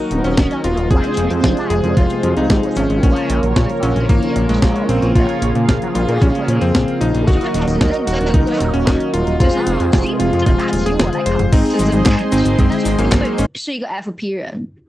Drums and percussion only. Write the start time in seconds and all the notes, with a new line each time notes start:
0.11 closed hi-hat
0.24 closed hi-hat
0.37 kick, snare, closed hi-hat
0.51 closed hi-hat
0.64 closed hi-hat
0.77 closed hi-hat
0.91 kick, closed hi-hat
1.04 closed hi-hat
1.17 closed hi-hat
1.30 closed hi-hat
1.44 kick, snare, closed hi-hat
1.57 closed hi-hat
1.70 closed hi-hat
1.84 closed hi-hat
1.97 kick, closed hi-hat
2.10 closed hi-hat
2.23 closed hi-hat
2.37 closed hi-hat
2.50 kick, snare, closed hi-hat
2.63 closed hi-hat
2.77 closed hi-hat
2.90 closed hi-hat
3.03 kick, closed hi-hat
3.16 closed hi-hat
3.30 closed hi-hat
3.43 closed hi-hat
3.56 kick, snare, closed hi-hat
3.69 closed hi-hat
3.83 closed hi-hat
3.96 closed hi-hat
4.09 kick, closed hi-hat
4.23 closed hi-hat
4.36 closed hi-hat
4.49 closed hi-hat
4.62 kick, snare, closed hi-hat
4.76 closed hi-hat
4.89 closed hi-hat
5.02 closed hi-hat
5.15 kick, closed hi-hat
5.29 closed hi-hat
5.42 closed hi-hat
5.55 closed hi-hat
5.69 kick, snare, closed hi-hat
5.82 closed hi-hat
5.95 closed hi-hat
6.09 closed hi-hat
6.22 kick, closed hi-hat
6.35 closed hi-hat
6.48 closed hi-hat
6.62 closed hi-hat
6.75 kick, snare, closed hi-hat
6.88 closed hi-hat
7.01 closed hi-hat
7.15 closed hi-hat
7.28 kick, closed hi-hat
7.41 closed hi-hat
7.54 closed hi-hat
7.68 closed hi-hat
7.81 kick, snare, closed hi-hat
7.94 closed hi-hat
8.07 closed hi-hat
8.21 closed hi-hat
8.34 kick, closed hi-hat
8.47 closed hi-hat
8.61 closed hi-hat
8.74 closed hi-hat
8.87 kick, snare, closed hi-hat
9.00 closed hi-hat
9.14 closed hi-hat
9.27 closed hi-hat
9.40 kick, closed hi-hat
9.53 closed hi-hat
9.67 closed hi-hat
9.80 closed hi-hat
9.93 kick, snare, closed hi-hat
10.06 closed hi-hat
10.20 closed hi-hat
10.33 closed hi-hat
10.46 kick, closed hi-hat
10.60 closed hi-hat
10.73 closed hi-hat
10.86 snare, closed hi-hat
10.99 snare, closed hi-hat, high tom
11.13 closed hi-hat, high tom
11.26 closed hi-hat
11.39 closed hi-hat, mid tom
11.53 kick, closed hi-hat, crash, cabasa
11.66 closed hi-hat
11.79 open hi-hat, cabasa
11.92 closed hi-hat, cabasa
12.06 kick, snare, clap, closed hi-hat, cabasa
12.19 closed hi-hat
12.32 open hi-hat, cabasa
12.45 closed hi-hat, high tom, cabasa
12.59 kick, closed hi-hat, cabasa
12.72 open hi-hat, high tom
12.85 open hi-hat, cabasa
12.99 closed hi-hat, cabasa
13.12 kick, snare, clap, closed hi-hat, cabasa
13.25 closed hi-hat
13.38 open hi-hat, cabasa